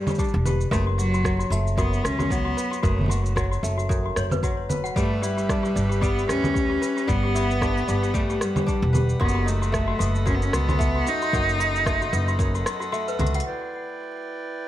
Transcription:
Already playing: G3 D4 E4 B4
0.07 G4, low conga, cabasa
0.10 cabasa
0.15 D4, kick, cabasa
0.19 G4, cabasa
0.24 cabasa
0.28 cabasa
0.34 E1
0.45 G4 B4, low conga, cabasa
0.61 cabasa
0.71 F#1 F#2 A3 F#4 B4, kick, cabasa
0.87 F#4
0.98 F#3 F#4, cabasa
1.14 F#4, cabasa
1.24 F#3, kick, cross-stick, cabasa
1.39 F#4, cabasa
1.50 F#1 A3 F#4, cabasa
1.67 cabasa
1.77 F#2 B3 F#4, kick, cabasa
1.93 cabasa
2.04 C#2 C#4 F#4, cross-stick, cabasa
2.19 F#4, low conga, cabasa
2.30 F#3 B3, kick, cabasa
2.45 F#4
2.57 B4, cabasa
2.71 F#4, cabasa
2.83 F#1 F#2 A3 F#4 B4, kick, cabasa
2.99 low conga
3.01 low conga
3.04 low conga
3.06 low conga
3.08 F#4, low conga, cabasa
3.26 cabasa
3.36 F#3 F#4, kick, cross-stick, cabasa
3.52 F#4, cabasa
3.63 F#1 A3, cabasa
3.78 F#4, cabasa
3.89 F#2, kick, cabasa
4.06 F#4
4.16 F#1 C#5, cross-stick, cabasa
4.31 B4, low conga, cabasa
4.43 F#3 F#4, kick, cabasa
4.69 B4, low conga, cabasa
4.84 F#5, cabasa
4.96 G1 G3 A3 G4 B4 E5 B5, kick, cabasa
5.22 G3 E4 G4, cabasa
5.37 G4, cabasa
5.49 D4, kick, cross-stick, cabasa
5.63 G4, cabasa
5.75 G1 D4, cabasa
5.89 G4, cabasa
6.01 G3 B3 G4, kick, cabasa
6.19 cabasa
6.28 D2 C#4 G4, cross-stick, cabasa
6.44 low conga, cabasa
6.54 G4, kick, cabasa
6.70 G4
6.82 B4, cabasa
6.97 G4, cabasa
7.08 G1 G3 B3 B4 F#5, kick, cabasa
7.24 G4
7.35 E4 G4, cabasa
7.51 cabasa
7.61 D4 G4, kick, cross-stick, cabasa
7.77 cabasa
7.88 G1 D4 G4, cabasa
8.03 G4, cabasa
8.14 G3 A3, kick, cabasa
8.30 G4, cabasa
8.41 G3, cross-stick, cabasa
8.56 G4, low conga, cabasa
8.67 D4 G4, kick, cabasa
8.82 E1
8.93 G4 B4, low conga, cabasa
9.09 cabasa
9.20 F#1 F#2 B3 F#4 A4 D#5, kick
9.29 cabasa
9.35 F#4
9.46 A3 D#4, cabasa
9.62 F#4, cabasa
9.72 A3, kick, cross-stick, cabasa
9.88 F#4
9.99 F#1 B3 F#4, cabasa
10.15 cabasa
10.26 F#2 C#4 F#4, kick, cabasa
10.35 B3
10.42 C#4, cabasa
10.53 C#2 B3 F#4, cross-stick, cabasa
10.69 F#4, low conga, cabasa
10.79 A3, kick, cabasa
10.95 F#4
11.06 D#4 F#4, cabasa
11.22 F#4, cabasa
11.33 F#1 F#2 F#4, kick, cabasa
11.49 cabasa
11.59 D#4 F#4, cabasa
11.76 cabasa
11.86 A3 F#4, kick, cross-stick, cabasa
12.02 F#4, cabasa
12.13 F#1 B3, cabasa
12.28 F#4, cabasa
12.39 F#2, kick, cabasa
12.55 F#4, cabasa
12.66 F#4, cross-stick, cabasa
12.80 F#4, cabasa
12.92 A3 F#4, cabasa
13.08 B4, cabasa
13.19 C#2 F#4, closed hi-hat, low conga
13.27 closed hi-hat
13.34 F#5, closed hi-hat
13.40 closed hi-hat
13.46 E4 B4 D5 G5

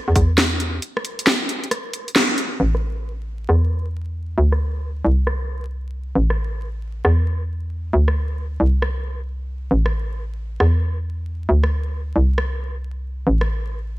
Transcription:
0.08 E2
0.16 E2, kick, open hi-hat
0.38 snare, closed hi-hat
0.60 open hi-hat
0.82 closed hi-hat
0.97 cross-stick
1.05 open hi-hat
1.19 closed hi-hat
1.27 snare, closed hi-hat
1.49 open hi-hat
1.64 closed hi-hat
1.71 cross-stick, closed hi-hat
1.93 open hi-hat
2.08 open hi-hat
2.16 snare, closed hi-hat
2.38 open hi-hat
2.60 A1
2.75 cross-stick
3.49 E2, cross-stick
4.38 D2
4.52 cross-stick
5.04 C2
5.27 cross-stick
6.16 A1
6.30 cross-stick
7.05 E2, cross-stick
7.93 D2
8.08 cross-stick
8.60 C2
8.82 cross-stick
9.71 A1
9.86 cross-stick
10.60 E2, cross-stick
11.49 D2
11.64 cross-stick
12.16 C2
12.38 cross-stick
13.27 A1
13.41 cross-stick

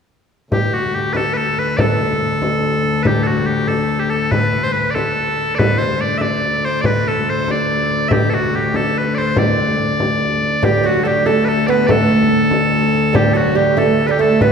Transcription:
0.52 D2 G4, frame drum
0.73 F#4, frame drum
0.95 G4
1.13 A4 B4, frame drum
1.33 A4 B4
1.58 B4, frame drum
1.77 A4 D5, frame drum
2.00 frame drum
2.42 frame drum
2.84 frame drum
3.03 B4, frame drum
3.07 G4
3.24 F#4 A4, frame drum
3.46 G4
3.68 A4, frame drum
4.00 G4
4.10 A4, frame drum
4.31 B4, frame drum
4.53 frame drum
4.64 C5
4.72 B4, frame drum
4.90 D5
4.94 A4, frame drum
5.17 frame drum
5.55 D2 B4 D5
5.59 frame drum
5.78 C5, frame drum
6.01 D5
6.18 D5 E5, frame drum
6.64 C5, frame drum
6.81 D5, frame drum
6.86 B4
7.06 A4, frame drum
7.29 C5
7.48 D5, frame drum
7.90 frame drum
8.09 G4 E5, frame drum
8.30 A4, frame drum
8.35 F#4
8.56 G4
8.74 A4, frame drum
8.98 B4
9.15 C5 D5, frame drum
9.36 D5, frame drum
10.00 frame drum
10.63 D2 G3 G4, frame drum
10.84 F#3 F#4, frame drum
11.04 G3 G4 A4
11.26 A3 A4, frame drum
11.45 A4 B4
11.67 B3 B4 D5, frame drum
11.87 A3 A4 D5, frame drum
12.10 frame drum
12.51 frame drum
12.94 frame drum
13.13 G3 G4, frame drum
13.34 F#3 F#4 A4, frame drum
13.55 G3 G4
13.77 A3 A4, frame drum
14.07 G3 B4
14.11 G4
14.19 A3 A4, frame drum
14.41 B3 B4, frame drum

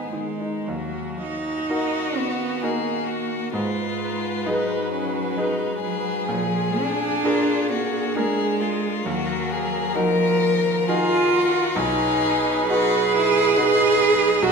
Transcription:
Already playing: G#2 D#3 B3 D#4 G#4 B4 D#5
0.13 D#3 G#3
0.41 D#4
0.67 D#2 F#3 F#4
1.22 D#4
1.69 D#4 F#4 A#4
2.17 B3
2.62 A#3 D#4 F#4 G#4 A#4
3.07 F#4
3.53 G#2 G#3 F4 B4
4.46 F#3 D#4 G#4 B4
4.93 C#4
5.37 D#4 G#4 B4
5.82 F#3 G#4
6.28 A#2 F3 G#4
6.80 D4
7.24 D4 F4 G#4 A#4
7.71 A#3 F#4
8.15 G#3 D4 G#4 A#4
8.61 F4
9.05 D#2 F#3 F#4 A#4
9.51 G#4
9.95 F3 D#4 F#4 A#4
10.88 D#4 F4 F#4 G#4 A#4
11.34 F#4
11.75 B1 D#4 G#4 B4
12.67 D#4 F#4 G#4 B4
13.15 E4
13.57 D#4 F#4 B4
14.42 B1 D#4 F#4 A4

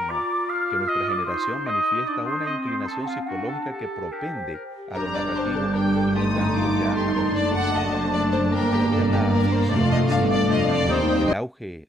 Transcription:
Already playing: A#4
0.10 F4 D5 D6
0.49 F5 F6
0.88 D#5 D#6
1.08 D5 D6
1.27 D#4 C5 C6
1.66 D#5 D#6
2.06 D4 D5 D6
2.26 C5 C6
2.46 C4 D#5 D#6
2.66 C5 C6
2.86 C4 A4 A5
3.07 F4 F5
3.28 D4 F#4 F#5
3.48 A4 A5
3.70 G4 A4 A5
4.11 G4 A#4 G5
4.33 C5
4.53 A#4
4.75 G4
4.94 G1 G2 G3 D4 A#4 G5 A#5 D6
5.15 D5
5.35 C5 A5
5.55 A4
5.74 G3 D4 A#4 G5
5.94 A4
6.15 A3 D#4 G4 A5 C6 D#6
6.35 D#4
6.55 F4 D6
6.74 D#4
6.95 A3 D#4 G4 C6
7.16 A#4
7.34 F#1 F#2 A3 D4 D5 A5 D6
7.54 F#5
7.74 D#5
7.94 C5
8.12 A3 D4 D5
8.33 C5
8.51 G1 G2 A#3 D4 A#4 G5 A#5
8.73 G4
8.91 A4 D5
9.12 G4
9.31 A#3 D4 A#4
9.52 C5
9.68 F1 F2 A3 D4 F4 D5 F5 A5 D6
9.89 A3 D#5 A5 D6
10.08 G1 G2 A3 D4 D5 F5 A5 D6
10.28 A3 D5 A5 D6
10.48 F1 F2 F3 A3 D4 D#5 F5 A5 D6
10.67 A3 D5 A5 D6
10.86 D#2 G3 C4 D#4 G5 D#6
10.91 C5
11.08 C4 D#4 G5 D#6
11.27 F1 F2 G3 C4 D4 D#4 D#5 G5 C6 D#6

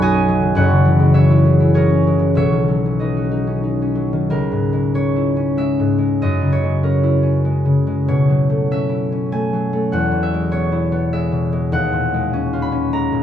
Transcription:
Already playing: B1 F#2 D#3 F#3 C#4 D#4 C#5 E5 F#5 B5
0.02 F#4 D#5 G#5
0.14 C#4
0.28 F#3
0.42 D#3
0.55 F#1 F#2 C#5 F#5
0.70 C#3
0.85 E3
1.00 G#3
1.14 C#4 C#5 E5
1.30 E4
1.45 G#4
1.60 E4
1.74 G#4 A#4 C#5
1.90 C#4
2.07 G#3
2.19 E3
2.35 B1 B2 C#5 E5
2.53 D#3
2.68 F#3
2.86 C#4
3.00 D#4 B4 D#5
3.17 F#4
3.32 D#4
3.47 C#4
3.63 D#4
3.82 C#4
3.95 F#3
4.13 D#3
4.30 C#2 A#4
4.52 G#2
4.73 G#3
4.94 C#4 C#5
5.16 E4
5.37 C#4
5.57 G#3 E5
5.80 G#2
5.98 G#3
6.22 F#2 D#5
6.41 C#3
6.52 C#5
6.63 G#3
6.83 C#4 A#4
7.03 E4
7.23 C#4
7.45 G#3
7.65 C#3
7.87 G#3
8.08 B2 C#5
8.30 F#3
8.50 A3
8.71 C#4 E5
8.89 E4
9.12 C#4
9.32 A3 G#5
9.53 F#3
9.73 A3
9.92 E2 F#5
10.12 B2
10.23 E5
10.34 G#3
10.51 B3 C#5
10.72 E4
10.92 B3
11.13 G#3 E5
11.32 B2
11.52 G#3
11.72 D#2 F#5
11.93 A#2
12.14 G#3
12.33 C#4
12.53 F4
12.62 B5
12.72 C#4
12.93 G#3 A#5
13.12 A#2

